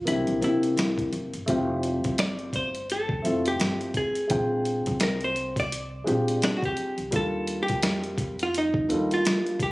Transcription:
0.05 C2 A#3 C4 D4 E4 G4, closed hi-hat
0.27 C2, closed hi-hat
0.40 C3 A#3 C4 D4 E4 G4, closed hi-hat
0.63 closed hi-hat
0.77 C2, snare, closed hi-hat
0.98 kick, closed hi-hat
1.12 F1, closed hi-hat
1.33 G1, closed hi-hat
1.46 F1 A3 C4 E4 F4 G4, kick, closed hi-hat
1.83 closed hi-hat
2.04 G1, kick, closed hi-hat
2.18 D5, snare, closed hi-hat
2.39 closed hi-hat
2.53 C5, kick, closed hi-hat
2.75 closed hi-hat
2.90 A4, closed hi-hat
3.09 kick
3.22 F1 A3 C4 E4 F4, closed hi-hat
3.26 A4
3.46 G4, closed hi-hat
3.59 G1, snare, closed hi-hat
3.81 closed hi-hat
3.94 G#4, kick, closed hi-hat
4.15 closed hi-hat
4.27 A#1 G#3 C4 D4 F4 G5, kick, closed hi-hat
4.65 closed hi-hat
4.86 C2, kick, closed hi-hat
5.00 A#4, snare, closed hi-hat
5.21 C5, closed hi-hat
5.36 closed hi-hat
5.56 D5, kick, closed hi-hat
5.72 closed hi-hat
6.04 A#1 G#3 C4 D4 F4 G4, closed hi-hat
6.28 closed hi-hat
6.42 D4, snare, closed hi-hat
6.57 F#4
6.62 G4, kick, closed hi-hat
6.77 closed hi-hat
6.98 C2, closed hi-hat
7.11 D#2 G3 A#3 D4 F4 A4, kick, closed hi-hat
7.16 A4
7.47 closed hi-hat
7.63 G4
7.68 F2, kick, closed hi-hat
7.83 snare, closed hi-hat
8.04 closed hi-hat
8.18 kick, closed hi-hat
8.39 F4, closed hi-hat
8.54 D#4, closed hi-hat
8.74 kick
8.87 D#2 F3 A#3 D4 F4 A4, closed hi-hat
8.94 G3
9.11 F4, closed hi-hat
9.25 snare, closed hi-hat
9.47 closed hi-hat
9.60 G4, kick, closed hi-hat

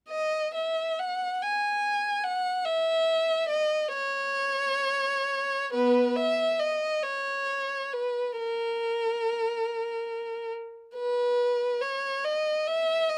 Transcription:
0.09 D#5
0.54 E5
0.99 F#5
1.42 G#5
2.24 F#5
2.65 E5
3.49 D#5
3.93 C#5
5.73 B3 B4
6.16 E5
6.60 D#5
7.03 C#5
7.93 B4
8.39 A#4
10.96 B4
11.81 C#5
12.24 D#5
12.67 E5
13.09 D#5

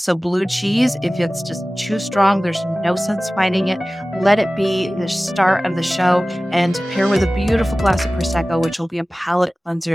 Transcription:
0.44 B2 F#5
0.66 D3
0.77 E5
0.87 D5
1.07 F#3 E5
1.29 B2 D5
1.50 B3
1.71 B2
1.92 D4 D5
2.12 A2 C5
2.34 E3
2.55 E5
2.75 G3 G5
2.97 A2 E5
3.17 A3 C5
3.38 A2
3.59 C4 D5
3.80 E2 F#5
4.01 B2
4.13 E5
4.23 D5
4.43 E3 E5
4.64 E2 D5
4.85 G3
5.06 E2
5.27 B3 D5
5.48 C3 C5
5.69 E3
5.90 E5
6.11 G3 C5
6.32 C3, reverse cymbal
6.53 A3
6.74 C3 B4
6.95 C4 C5
7.16 B1 B2 B3 F#4 B4 D5 F#5, kick, closed hi-hat, impact
7.37 D2 D3
7.48 B1 E5, kick, closed hi-hat
7.58 D5
7.79 B1 F#3 E5, closed hi-hat
7.86 closed hi-hat
7.90 B1, kick, closed hi-hat
8.00 B2 D5, clap
8.11 D2
8.21 B3 D5, closed hi-hat
8.27 B1
8.33 closed hi-hat
8.42 B2
8.63 D4 D5, closed hi-hat

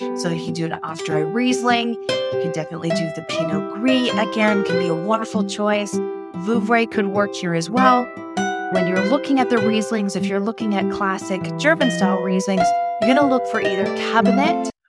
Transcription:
Already playing: G3 B3 G4
0.48 B3
0.88 E4
0.99 G4
1.10 D3 G4
1.50 G4
1.70 B3
2.09 C5 D5
2.32 C3 G4
2.90 G3 E5
3.29 E4 E5
3.51 G3 G4
3.88 D#5
3.92 E4
4.09 G3 C5
4.41 A4
4.47 A#4
4.53 G4
4.69 C3 G4 C5
5.34 G3
5.73 E4
5.92 G3 G4
6.34 E4
6.54 G3
6.94 G4
7.15 C3 C5
7.76 G3 E5
8.17 E4
8.36 G3 G4 F#5
8.75 E4 E5
8.96 G3 C5
9.39 G4 B4
9.57 C3 C5
9.61 G4
10.20 G3
10.60 E4
10.80 G3 G4
11.21 E4
11.41 E3
11.80 F3 D#5
12.01 G3 B4
12.57 D4 E5 F5
13.01 G4 F5
13.21 D3 B4
13.54 D5
13.62 G4 D#5
13.82 A3 D5
14.22 G3 F5
14.43 F3 A3 C4 F4 A4
14.65 E5

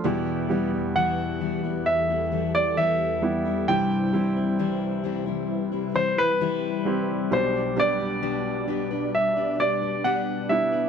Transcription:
0.04 E2 B2 E3 G3 B3 E4 G4 B4
0.49 E3 G3 B3 E4 G4
0.73 G3 B3 E4
0.96 E3 G3 B3 E4 F#5
1.41 E3 G3 B3 E4
1.63 G3 B3 E4
1.86 A4 E5
2.09 G3 B3 E4
2.32 E3 G3 B3 E4
2.54 G3 B3 E4 D5
2.77 E3 G3 B3 E4 E5
3.22 G3 B3 E4 G4
3.45 G3 B3 E4
3.68 C2 G2 C3 E3 G3 C4 E4 G4 C5 G5
4.13 E3 G3 C4 E4 G4
4.36 G3 C4 E4
4.59 C3 E3 G3 C4 E4
5.04 E3 G3 C4 E4
5.26 G3 C4 E4
5.49 B4
5.72 G3 C4 E4
5.94 E3 G3 C4 E4 C5
6.17 G3 C4 E4 B4
6.41 C3 E3 G3 C4 E4
6.85 G3 C4 E4 G4
7.31 B1 B2 G3 D4 G4 C5 D5
7.76 G3 B3 D4 G4 B4 D5
7.99 D4 G4 B4
8.22 B3 D4 G4 B4
8.68 B3 D4 G4 B4
8.91 D4 G4 B4
9.15 E5
9.37 D4 G4 B4
9.59 B3 D4 G4 B4 D5
9.81 D4 G4 B4
10.04 B3 D4 G4 B4 F#5
10.49 G3 B3 D4 E4 E5
10.72 D4 G4 B4

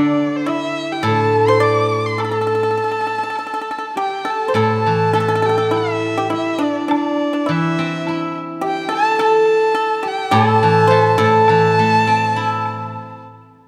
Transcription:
Already playing: D3 D4 E4 D5
0.36 C5
0.46 E4 E5, low woodblock
0.92 G4 G5
1.03 A2 A4 A5, high woodblock
1.07 A4
1.47 C5 C6
1.60 D5 D6
2.06 C6
2.18 A4 A5, high woodblock
2.24 A4
2.31 A4
2.41 A4
2.47 A4
2.55 A4
2.63 A4
2.71 A4
2.77 A4
2.84 A4
2.91 A4
3.01 A4
3.07 A4
3.18 A4
3.23 A4
3.30 A4
3.36 A4, high woodblock
3.47 A4
3.54 A4
3.61 A4
3.71 A4
3.78 A4
3.96 G4, high woodblock
4.00 G5
4.25 A4
4.30 A5
4.48 C5
4.54 A2 A4, high woodblock
4.59 A5
4.86 E3
5.13 A3 A4
5.20 A4
5.28 A4
5.35 A4
5.42 G4 A4 G5
5.49 A4
5.58 A4
5.71 E4, high woodblock
5.76 E5
6.18 G4
6.30 E4, low woodblock
6.34 E5
6.58 D4
6.63 D5
6.88 D4, high woodblock
6.93 D5
7.33 D4
7.46 E3 E4
7.51 E5
7.79 C4
8.07 E4, high woodblock
8.61 G4, low woodblock
8.67 G5
8.89 A4
8.93 A5
9.19 A4 A5, high woodblock
9.75 A4
10.03 G4
10.07 G5
10.31 A2 A4, high woodblock
10.36 A5
10.63 E3
10.87 A3 C5, low woodblock
11.18 A2 A4 A5
11.48 E3, high woodblock
11.79 A3
12.06 C4, high woodblock
12.36 E4
12.65 high woodblock

